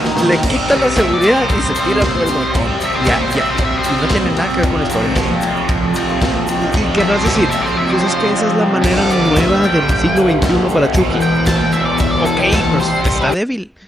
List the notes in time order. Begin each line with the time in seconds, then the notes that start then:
Already playing: D#3
0.04 snare, shaker
0.17 snare, shaker
0.31 snare
0.43 C3 G3, kick, crash, shaker
0.47 C4
0.70 C3 G3 C4, ride
0.83 shaker
0.96 C3 G3 C4, kick, snare, ride, shaker
1.00 E5
1.13 D5
1.22 C3 G3, ride, shaker
1.26 C4 C5
1.36 shaker
1.49 C3 G3 C4, kick, ride, shaker
1.75 C3 G3, ride, shaker
1.80 C4
1.89 shaker
2.00 C3, kick, snare, ride, shaker
2.04 G3 C4 C5
2.27 C3 G3, ride, shaker
2.31 C4
2.41 shaker
2.54 C3 G3 C4, kick, ride, shaker
2.81 C3 G3 C4 E5, ride, shaker
2.92 C5, shaker
3.05 C3 G3 C4 E5, kick, snare, ride, shaker
3.22 C5
3.30 C3 G3, ride, shaker
3.35 C4 E5
3.45 shaker
3.50 C5
3.58 C3 G3 C4, kick, ride, shaker
3.65 E5
3.78 C5
3.84 C3 G3 C4, ride, shaker
3.89 C5
3.98 shaker
4.09 C3 G3 C4, kick, snare, ride, shaker
4.37 C3 G3 C4, ride
4.50 shaker
4.63 F2 C3 F3, kick, ride, shaker
4.89 F2 C3 F3, ride, shaker
5.04 shaker
5.15 F2 C3 F3, kick, snare, ride, shaker
5.41 F2 C3 F3, ride, shaker
5.56 shaker
5.68 F2 C3 F3, kick, ride, shaker
5.94 F2 C3 F3, ride, shaker
6.08 shaker
6.21 F2 C3 F3, kick, snare, ride, shaker
6.47 F2 C3 F3, ride, shaker
6.61 shaker
6.72 F2 C3 F3, kick, ride, shaker
6.99 F2 C3 F3 E5, ride
7.12 C5
7.24 F2 E5, kick, snare, ride, shaker
7.28 C3 F3
7.35 C5
7.50 E5, ride, shaker
7.54 F2 C3 F3
7.62 C5
7.67 shaker
7.77 F2 C3 E5
7.81 F3
7.90 C5
8.02 C5
8.06 F2 C3 F3
8.34 F2 C3 F3
8.60 F2 C3 F3
8.83 G2 G4, kick, crash, shaker
8.87 D3 G3
8.97 A4
9.10 D5, shaker
9.24 shaker
9.36 kick, snare, crash, shaker
9.40 E5
9.63 D3 G3 G5, shaker
9.68 G2
9.89 kick, crash, shaker
10.16 shaker
10.29 shaker
10.41 G2 D3, kick, snare, crash, shaker
10.45 G3
10.69 shaker
10.84 shaker
10.94 E2 B2 E3, kick, crash, shaker
11.21 G5, shaker
11.35 shaker
11.46 A5, kick, snare, crash, shaker
11.58 G5
11.72 B2 E3 E5, shaker
11.78 E2
11.85 D5
11.98 E5, kick, crash, shaker
12.11 D5
12.25 A4, shaker
12.38 G4, shaker
12.52 E2 B2 A4, kick, snare, crash, shaker
12.56 E3
12.79 C3 G3 C5, shaker
12.83 C4
12.93 shaker
13.04 kick, crash, shaker
13.32 shaker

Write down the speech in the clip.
le quita la seguridad y se tira por el balcón. Ya, ya. Y, y no tiene nada que ver con la historia de eso, ¿eh? Y, y querrás decir, pues es que esa es la manera nueva del siglo XXI para Chucky. Eh, ok, pero está débil.